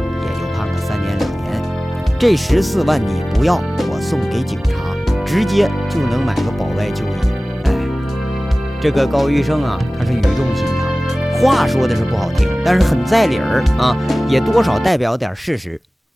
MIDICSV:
0, 0, Header, 1, 6, 480
1, 0, Start_track
1, 0, Key_signature, -1, "major"
1, 0, Tempo, 859599
1, 1394, Time_signature, 6, 3, 24, 8
1, 8313, End_track
2, 0, Start_track
2, 0, Title_t, "Horn section"
2, 0, Program_c, 0, 61
2, 0, Note_on_c, 0, 64, 55
2, 0, Note_on_c, 0, 69, 55
2, 0, Note_on_c, 0, 72, 79
2, 439, Note_off_c, 0, 72, 0
2, 447, Note_on_c, 0, 72, 66
2, 659, Note_off_c, 0, 64, 0
2, 659, Note_off_c, 0, 69, 0
2, 664, Note_off_c, 0, 72, 0
2, 686, Note_on_c, 0, 69, 68
2, 687, Note_on_c, 0, 60, 47
2, 688, Note_on_c, 0, 63, 51
2, 1156, Note_off_c, 0, 69, 0
2, 1163, Note_on_c, 0, 69, 62
2, 1379, Note_off_c, 0, 60, 0
2, 1379, Note_off_c, 0, 63, 0
2, 1382, Note_off_c, 0, 69, 0
2, 1402, Note_on_c, 0, 70, 69
2, 1405, Note_on_c, 0, 62, 52
2, 1405, Note_on_c, 0, 67, 53
2, 1638, Note_off_c, 0, 70, 0
2, 1642, Note_off_c, 0, 67, 0
2, 1648, Note_on_c, 0, 67, 64
2, 1881, Note_off_c, 0, 67, 0
2, 1886, Note_on_c, 0, 69, 67
2, 2098, Note_off_c, 0, 62, 0
2, 2121, Note_off_c, 0, 69, 0
2, 2129, Note_on_c, 0, 67, 63
2, 2450, Note_off_c, 0, 67, 0
2, 2605, Note_on_c, 0, 70, 63
2, 2824, Note_off_c, 0, 70, 0
2, 2841, Note_on_c, 0, 71, 72
2, 2842, Note_on_c, 0, 62, 56
2, 2842, Note_on_c, 0, 65, 54
2, 3309, Note_off_c, 0, 71, 0
2, 3315, Note_on_c, 0, 71, 66
2, 3536, Note_off_c, 0, 62, 0
2, 3537, Note_off_c, 0, 65, 0
2, 3539, Note_off_c, 0, 71, 0
2, 3567, Note_on_c, 0, 67, 60
2, 3568, Note_on_c, 0, 59, 48
2, 3569, Note_on_c, 0, 62, 44
2, 4036, Note_off_c, 0, 67, 0
2, 4043, Note_on_c, 0, 67, 53
2, 4132, Note_off_c, 0, 67, 0
2, 4259, Note_off_c, 0, 59, 0
2, 4260, Note_off_c, 0, 62, 0
2, 4288, Note_on_c, 0, 64, 50
2, 4290, Note_on_c, 0, 67, 50
2, 4291, Note_on_c, 0, 70, 65
2, 4507, Note_off_c, 0, 70, 0
2, 4529, Note_on_c, 0, 72, 65
2, 4746, Note_off_c, 0, 72, 0
2, 4766, Note_on_c, 0, 72, 61
2, 4979, Note_off_c, 0, 64, 0
2, 4980, Note_off_c, 0, 67, 0
2, 4984, Note_off_c, 0, 72, 0
2, 5005, Note_on_c, 0, 70, 55
2, 5008, Note_on_c, 0, 64, 39
2, 5009, Note_off_c, 0, 64, 0
2, 5009, Note_on_c, 0, 64, 42
2, 5009, Note_on_c, 0, 67, 41
2, 5011, Note_off_c, 0, 67, 0
2, 5011, Note_off_c, 0, 70, 0
2, 5011, Note_on_c, 0, 67, 43
2, 5011, Note_on_c, 0, 70, 58
2, 5542, Note_off_c, 0, 70, 0
2, 5699, Note_off_c, 0, 64, 0
2, 5700, Note_off_c, 0, 67, 0
2, 5729, Note_on_c, 0, 69, 62
2, 5730, Note_on_c, 0, 72, 86
2, 6199, Note_off_c, 0, 69, 0
2, 6201, Note_off_c, 0, 72, 0
2, 6206, Note_on_c, 0, 69, 64
2, 6206, Note_on_c, 0, 74, 90
2, 6679, Note_off_c, 0, 74, 0
2, 6822, Note_off_c, 0, 69, 0
2, 6917, Note_on_c, 0, 70, 72
2, 7137, Note_off_c, 0, 70, 0
2, 7158, Note_on_c, 0, 69, 78
2, 7163, Note_on_c, 0, 60, 61
2, 7166, Note_on_c, 0, 65, 57
2, 7853, Note_off_c, 0, 60, 0
2, 7855, Note_off_c, 0, 65, 0
2, 7860, Note_off_c, 0, 69, 0
2, 7867, Note_on_c, 0, 69, 82
2, 7877, Note_on_c, 0, 60, 55
2, 7877, Note_on_c, 0, 65, 56
2, 8313, Note_off_c, 0, 60, 0
2, 8313, Note_off_c, 0, 65, 0
2, 8313, Note_off_c, 0, 69, 0
2, 8313, End_track
3, 0, Start_track
3, 0, Title_t, "Upright piano"
3, 0, Program_c, 1, 0
3, 0, Note_on_c, 1, 53, 54
3, 0, Note_on_c, 1, 57, 55
3, 0, Note_on_c, 1, 60, 54
3, 0, Note_on_c, 1, 64, 52
3, 0, Note_on_c, 1, 72, 65
3, 0, Note_on_c, 1, 74, 43
3, 62, Note_off_c, 1, 74, 0
3, 67, Control_c, 1, 64, 127
3, 553, Note_off_c, 1, 57, 0
3, 553, Note_off_c, 1, 60, 0
3, 554, Note_off_c, 1, 53, 0
3, 554, Note_off_c, 1, 64, 0
3, 556, Note_off_c, 1, 72, 0
3, 668, Note_on_c, 1, 57, 44
3, 670, Note_on_c, 1, 60, 43
3, 672, Note_on_c, 1, 63, 43
3, 673, Note_on_c, 1, 65, 42
3, 676, Note_on_c, 1, 72, 54
3, 682, Control_c, 1, 64, 0
3, 790, Control_c, 1, 64, 127
3, 1273, Note_off_c, 1, 57, 0
3, 1273, Note_off_c, 1, 60, 0
3, 1274, Note_off_c, 1, 63, 0
3, 1275, Note_off_c, 1, 65, 0
3, 1277, Note_off_c, 1, 72, 0
3, 1393, Note_on_c, 1, 55, 59
3, 1393, Note_on_c, 1, 58, 56
3, 1395, Note_on_c, 1, 62, 54
3, 1396, Note_on_c, 1, 65, 56
3, 1399, Note_on_c, 1, 70, 64
3, 1403, Control_c, 1, 64, 0
3, 1514, Control_c, 1, 64, 127
3, 1995, Note_off_c, 1, 55, 0
3, 1995, Note_off_c, 1, 58, 0
3, 1996, Note_off_c, 1, 62, 0
3, 1997, Note_off_c, 1, 65, 0
3, 1998, Note_off_c, 1, 70, 0
3, 2114, Note_on_c, 1, 55, 49
3, 2116, Note_on_c, 1, 58, 45
3, 2117, Note_on_c, 1, 62, 41
3, 2121, Note_on_c, 1, 65, 42
3, 2121, Note_on_c, 1, 72, 52
3, 2716, Note_off_c, 1, 55, 0
3, 2717, Note_off_c, 1, 58, 0
3, 2718, Note_off_c, 1, 62, 0
3, 2719, Note_off_c, 1, 65, 0
3, 2719, Note_off_c, 1, 72, 0
3, 2828, Note_on_c, 1, 55, 60
3, 2830, Note_on_c, 1, 59, 57
3, 2831, Note_on_c, 1, 65, 53
3, 2832, Note_on_c, 1, 43, 50
3, 2833, Note_on_c, 1, 62, 54
3, 2834, Note_on_c, 1, 71, 71
3, 2843, Control_c, 1, 64, 0
3, 2955, Control_c, 1, 64, 127
3, 3433, Note_off_c, 1, 55, 0
3, 3434, Note_off_c, 1, 59, 0
3, 3435, Note_off_c, 1, 62, 0
3, 3435, Note_off_c, 1, 65, 0
3, 3436, Note_off_c, 1, 71, 0
3, 3531, Note_off_c, 1, 43, 0
3, 3553, Note_on_c, 1, 55, 50
3, 3554, Note_on_c, 1, 59, 44
3, 3555, Note_on_c, 1, 62, 44
3, 3558, Note_on_c, 1, 65, 46
3, 3559, Note_on_c, 1, 71, 58
3, 4155, Note_off_c, 1, 55, 0
3, 4156, Note_off_c, 1, 59, 0
3, 4157, Note_off_c, 1, 62, 0
3, 4158, Note_off_c, 1, 65, 0
3, 4159, Note_off_c, 1, 71, 0
3, 4272, Note_on_c, 1, 55, 60
3, 4273, Note_on_c, 1, 58, 55
3, 4275, Note_on_c, 1, 60, 55
3, 4276, Note_on_c, 1, 48, 49
3, 4276, Note_on_c, 1, 62, 42
3, 4278, Note_on_c, 1, 70, 67
3, 4283, Control_c, 1, 64, 0
3, 4312, Note_on_c, 1, 64, 57
3, 4313, Note_off_c, 1, 62, 0
3, 4384, Control_c, 1, 64, 127
3, 4875, Note_off_c, 1, 55, 0
3, 4875, Note_off_c, 1, 58, 0
3, 4876, Note_off_c, 1, 60, 0
3, 4878, Note_off_c, 1, 70, 0
3, 4895, Note_off_c, 1, 64, 0
3, 4973, Note_off_c, 1, 48, 0
3, 4991, Note_on_c, 1, 55, 47
3, 4993, Note_on_c, 1, 58, 44
3, 4993, Note_on_c, 1, 60, 43
3, 4996, Note_on_c, 1, 62, 35
3, 4997, Note_on_c, 1, 67, 55
3, 5031, Note_on_c, 1, 64, 45
3, 5032, Note_off_c, 1, 62, 0
3, 5594, Note_off_c, 1, 55, 0
3, 5594, Note_off_c, 1, 58, 0
3, 5595, Note_off_c, 1, 60, 0
3, 5597, Note_off_c, 1, 67, 0
3, 5614, Note_off_c, 1, 64, 0
3, 5715, Note_on_c, 1, 57, 77
3, 5716, Note_on_c, 1, 60, 70
3, 5717, Note_on_c, 1, 62, 70
3, 5720, Note_on_c, 1, 65, 68
3, 5720, Note_on_c, 1, 72, 79
3, 5721, Control_c, 1, 64, 0
3, 5809, Control_c, 1, 64, 127
3, 6315, Note_off_c, 1, 57, 0
3, 6316, Note_off_c, 1, 60, 0
3, 6316, Note_off_c, 1, 62, 0
3, 6317, Note_off_c, 1, 65, 0
3, 6317, Note_off_c, 1, 72, 0
3, 6431, Note_on_c, 1, 57, 61
3, 6432, Note_on_c, 1, 60, 55
3, 6435, Note_on_c, 1, 62, 56
3, 6436, Note_on_c, 1, 65, 56
3, 6438, Note_on_c, 1, 74, 65
3, 7032, Note_off_c, 1, 57, 0
3, 7033, Note_off_c, 1, 60, 0
3, 7034, Note_off_c, 1, 62, 0
3, 7034, Note_off_c, 1, 65, 0
3, 7036, Note_off_c, 1, 74, 0
3, 7149, Note_on_c, 1, 57, 79
3, 7150, Note_on_c, 1, 60, 70
3, 7152, Note_on_c, 1, 62, 67
3, 7153, Note_on_c, 1, 50, 57
3, 7153, Note_on_c, 1, 65, 65
3, 7154, Note_on_c, 1, 72, 84
3, 7159, Control_c, 1, 64, 0
3, 7274, Control_c, 1, 64, 127
3, 7750, Note_off_c, 1, 57, 0
3, 7751, Note_off_c, 1, 60, 0
3, 7752, Note_off_c, 1, 62, 0
3, 7752, Note_off_c, 1, 65, 0
3, 7753, Note_off_c, 1, 72, 0
3, 7848, Note_off_c, 1, 50, 0
3, 7867, Note_on_c, 1, 57, 66
3, 7869, Note_on_c, 1, 60, 55
3, 7869, Note_on_c, 1, 62, 59
3, 7872, Note_on_c, 1, 64, 47
3, 7873, Note_on_c, 1, 69, 72
3, 7907, Note_off_c, 1, 64, 0
3, 7910, Note_on_c, 1, 65, 56
3, 8313, Note_off_c, 1, 57, 0
3, 8313, Note_off_c, 1, 60, 0
3, 8313, Note_off_c, 1, 62, 0
3, 8313, Note_off_c, 1, 65, 0
3, 8313, Note_off_c, 1, 69, 0
3, 8313, End_track
4, 0, Start_track
4, 0, Title_t, "Tonewheel organ"
4, 0, Program_c, 2, 16
4, 0, Note_on_c, 2, 53, 45
4, 0, Note_on_c, 2, 60, 41
4, 0, Note_on_c, 2, 64, 40
4, 0, Note_on_c, 2, 69, 49
4, 664, Note_off_c, 2, 53, 0
4, 665, Note_off_c, 2, 60, 0
4, 667, Note_off_c, 2, 69, 0
4, 671, Note_on_c, 2, 53, 44
4, 672, Note_on_c, 2, 60, 39
4, 672, Note_on_c, 2, 63, 41
4, 673, Note_off_c, 2, 64, 0
4, 674, Note_on_c, 2, 69, 50
4, 1388, Note_off_c, 2, 53, 0
4, 1393, Note_off_c, 2, 60, 0
4, 1393, Note_off_c, 2, 63, 0
4, 1394, Note_off_c, 2, 69, 0
4, 1394, Note_on_c, 2, 58, 43
4, 1394, Note_on_c, 2, 62, 41
4, 1395, Note_on_c, 2, 53, 44
4, 1395, Note_on_c, 2, 67, 48
4, 2813, Note_off_c, 2, 53, 0
4, 2813, Note_off_c, 2, 58, 0
4, 2813, Note_off_c, 2, 62, 0
4, 2813, Note_off_c, 2, 67, 0
4, 2839, Note_on_c, 2, 53, 44
4, 2839, Note_on_c, 2, 67, 53
4, 2840, Note_on_c, 2, 62, 43
4, 2841, Note_on_c, 2, 59, 43
4, 4255, Note_off_c, 2, 53, 0
4, 4255, Note_off_c, 2, 67, 0
4, 4256, Note_off_c, 2, 59, 0
4, 4256, Note_off_c, 2, 62, 0
4, 4278, Note_on_c, 2, 58, 44
4, 4280, Note_on_c, 2, 52, 45
4, 4280, Note_on_c, 2, 67, 54
4, 4282, Note_on_c, 2, 60, 43
4, 5693, Note_off_c, 2, 58, 0
4, 5694, Note_off_c, 2, 52, 0
4, 5694, Note_off_c, 2, 67, 0
4, 5695, Note_off_c, 2, 60, 0
4, 5714, Note_on_c, 2, 53, 58
4, 5714, Note_on_c, 2, 60, 52
4, 5715, Note_on_c, 2, 62, 52
4, 5715, Note_on_c, 2, 72, 62
4, 7129, Note_off_c, 2, 53, 0
4, 7129, Note_off_c, 2, 60, 0
4, 7129, Note_off_c, 2, 72, 0
4, 7130, Note_off_c, 2, 62, 0
4, 7155, Note_on_c, 2, 62, 56
4, 7156, Note_on_c, 2, 53, 57
4, 7156, Note_on_c, 2, 69, 64
4, 7158, Note_on_c, 2, 60, 51
4, 8313, Note_off_c, 2, 53, 0
4, 8313, Note_off_c, 2, 60, 0
4, 8313, Note_off_c, 2, 62, 0
4, 8313, Note_off_c, 2, 69, 0
4, 8313, End_track
5, 0, Start_track
5, 0, Title_t, "Fingered electric bass"
5, 0, Program_c, 3, 33
5, 0, Note_on_c, 3, 29, 75
5, 651, Note_off_c, 3, 29, 0
5, 680, Note_on_c, 3, 29, 65
5, 1135, Note_off_c, 3, 29, 0
5, 1155, Note_on_c, 3, 28, 67
5, 1376, Note_off_c, 3, 28, 0
5, 1396, Note_on_c, 3, 29, 77
5, 2573, Note_off_c, 3, 29, 0
5, 2594, Note_on_c, 3, 30, 72
5, 2816, Note_off_c, 3, 30, 0
5, 2833, Note_on_c, 3, 31, 73
5, 4012, Note_off_c, 3, 31, 0
5, 4034, Note_on_c, 3, 35, 70
5, 4256, Note_off_c, 3, 35, 0
5, 4274, Note_on_c, 3, 36, 75
5, 5452, Note_off_c, 3, 36, 0
5, 5474, Note_on_c, 3, 28, 64
5, 5695, Note_off_c, 3, 28, 0
5, 5717, Note_on_c, 3, 29, 97
5, 6891, Note_off_c, 3, 29, 0
5, 6914, Note_on_c, 3, 37, 84
5, 7134, Note_off_c, 3, 37, 0
5, 7151, Note_on_c, 3, 38, 104
5, 8313, Note_off_c, 3, 38, 0
5, 8313, End_track
6, 0, Start_track
6, 0, Title_t, "Drums"
6, 193, Note_on_c, 9, 42, 38
6, 249, Note_off_c, 9, 42, 0
6, 433, Note_on_c, 9, 42, 36
6, 489, Note_off_c, 9, 42, 0
6, 667, Note_on_c, 9, 42, 53
6, 674, Note_on_c, 9, 38, 76
6, 723, Note_off_c, 9, 42, 0
6, 730, Note_off_c, 9, 38, 0
6, 914, Note_on_c, 9, 42, 35
6, 969, Note_off_c, 9, 42, 0
6, 1154, Note_on_c, 9, 36, 69
6, 1156, Note_on_c, 9, 42, 35
6, 1210, Note_off_c, 9, 36, 0
6, 1212, Note_off_c, 9, 42, 0
6, 1391, Note_on_c, 9, 42, 71
6, 1393, Note_on_c, 9, 36, 73
6, 1447, Note_off_c, 9, 42, 0
6, 1449, Note_off_c, 9, 36, 0
6, 1633, Note_on_c, 9, 42, 39
6, 1689, Note_off_c, 9, 42, 0
6, 1871, Note_on_c, 9, 36, 71
6, 1871, Note_on_c, 9, 42, 35
6, 1927, Note_off_c, 9, 36, 0
6, 1927, Note_off_c, 9, 42, 0
6, 2110, Note_on_c, 9, 42, 53
6, 2117, Note_on_c, 9, 38, 76
6, 2166, Note_off_c, 9, 42, 0
6, 2173, Note_off_c, 9, 38, 0
6, 2358, Note_on_c, 9, 42, 35
6, 2414, Note_off_c, 9, 42, 0
6, 2594, Note_on_c, 9, 36, 69
6, 2596, Note_on_c, 9, 42, 37
6, 2650, Note_off_c, 9, 36, 0
6, 2652, Note_off_c, 9, 42, 0
6, 2833, Note_on_c, 9, 42, 70
6, 2834, Note_on_c, 9, 36, 75
6, 2889, Note_off_c, 9, 42, 0
6, 2890, Note_off_c, 9, 36, 0
6, 3077, Note_on_c, 9, 42, 41
6, 3133, Note_off_c, 9, 42, 0
6, 3317, Note_on_c, 9, 42, 34
6, 3373, Note_off_c, 9, 42, 0
6, 3553, Note_on_c, 9, 42, 54
6, 3559, Note_on_c, 9, 38, 80
6, 3608, Note_off_c, 9, 42, 0
6, 3615, Note_off_c, 9, 38, 0
6, 3799, Note_on_c, 9, 42, 34
6, 3855, Note_off_c, 9, 42, 0
6, 4035, Note_on_c, 9, 36, 70
6, 4037, Note_on_c, 9, 42, 37
6, 4091, Note_off_c, 9, 36, 0
6, 4093, Note_off_c, 9, 42, 0
6, 4275, Note_on_c, 9, 36, 79
6, 4276, Note_on_c, 9, 42, 65
6, 4331, Note_off_c, 9, 36, 0
6, 4332, Note_off_c, 9, 42, 0
6, 4518, Note_on_c, 9, 42, 42
6, 4573, Note_off_c, 9, 42, 0
6, 4753, Note_on_c, 9, 36, 74
6, 4755, Note_on_c, 9, 42, 36
6, 4809, Note_off_c, 9, 36, 0
6, 4811, Note_off_c, 9, 42, 0
6, 5006, Note_on_c, 9, 38, 38
6, 5062, Note_off_c, 9, 38, 0
6, 5124, Note_on_c, 9, 38, 42
6, 5180, Note_off_c, 9, 38, 0
6, 5236, Note_on_c, 9, 48, 53
6, 5292, Note_off_c, 9, 48, 0
6, 5475, Note_on_c, 9, 45, 64
6, 5531, Note_off_c, 9, 45, 0
6, 5596, Note_on_c, 9, 43, 58
6, 5652, Note_off_c, 9, 43, 0
6, 5715, Note_on_c, 9, 36, 98
6, 5715, Note_on_c, 9, 49, 87
6, 5771, Note_off_c, 9, 36, 0
6, 5771, Note_off_c, 9, 49, 0
6, 5957, Note_on_c, 9, 42, 55
6, 6012, Note_off_c, 9, 42, 0
6, 6194, Note_on_c, 9, 42, 60
6, 6250, Note_off_c, 9, 42, 0
6, 6431, Note_on_c, 9, 42, 70
6, 6438, Note_on_c, 9, 38, 97
6, 6487, Note_off_c, 9, 42, 0
6, 6493, Note_off_c, 9, 38, 0
6, 6676, Note_on_c, 9, 42, 43
6, 6732, Note_off_c, 9, 42, 0
6, 6913, Note_on_c, 9, 36, 87
6, 6914, Note_on_c, 9, 42, 68
6, 6969, Note_off_c, 9, 36, 0
6, 6970, Note_off_c, 9, 42, 0
6, 7152, Note_on_c, 9, 36, 94
6, 7152, Note_on_c, 9, 42, 87
6, 7208, Note_off_c, 9, 36, 0
6, 7208, Note_off_c, 9, 42, 0
6, 7392, Note_on_c, 9, 42, 53
6, 7448, Note_off_c, 9, 42, 0
6, 7629, Note_on_c, 9, 36, 85
6, 7631, Note_on_c, 9, 42, 62
6, 7685, Note_off_c, 9, 36, 0
6, 7687, Note_off_c, 9, 42, 0
6, 7867, Note_on_c, 9, 42, 69
6, 7874, Note_on_c, 9, 38, 103
6, 7923, Note_off_c, 9, 42, 0
6, 7930, Note_off_c, 9, 38, 0
6, 8113, Note_on_c, 9, 42, 43
6, 8169, Note_off_c, 9, 42, 0
6, 8313, End_track
0, 0, End_of_file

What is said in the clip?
也就判个三年两年。这十四万你不要，我送给警察，直接就能买个保外就医。哎。”这个高玉胜啊，他是语重心长，话说的是不好听，但是很在理儿啊，也多少代表点事实。